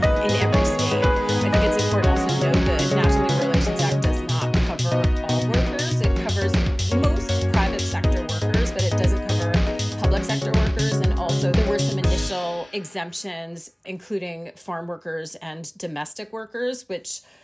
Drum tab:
CC |----------------|----------------|----------------|----------------|
HH |xxoxxxoxxxoxxxox|xxoxxxoxxxoxxxox|xxoxxxoxxxoxxxox|xxoxxxoxxxoxxxox|
SD |----o-------o---|-o--o-------o---|----o-------o---|-o--o-------o---|
BD |o---o---o---o---|o---oo--o---o---|o---o---o---o---|o---oo--o---o---|

CC |----------------|----------------|x---------------|
HH |xxoxxxoxxxoxxxox|xxoxxxoxxxoxxxox|----------------|
SD |----o-------o---|-o--o-------o---|----------------|
BD |o---o---o---o---|o---oo--o---o---|o---------------|